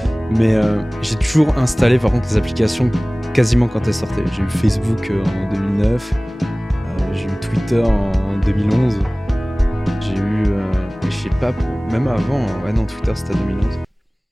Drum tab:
HH |x-x-x-x-x-x-x-x-|x-x-x-x---------|x-x-x-x-x-x-x-x-|x-x-x-x-x-x-x-x-|
SD |----o-------o---|----o--------o-o|----o------oo---|----o------oo---|
BD |o-------o-o---o-|o-------o-------|o-------o-o---o-|o-------o-o---o-|

HH |x-x-x-x-x-x-x-o-|x-x-x-x-x-x-x-x-|
SD |----o------oo---|----o-------o---|
BD |o-------o-o---o-|o-------o-o---o-|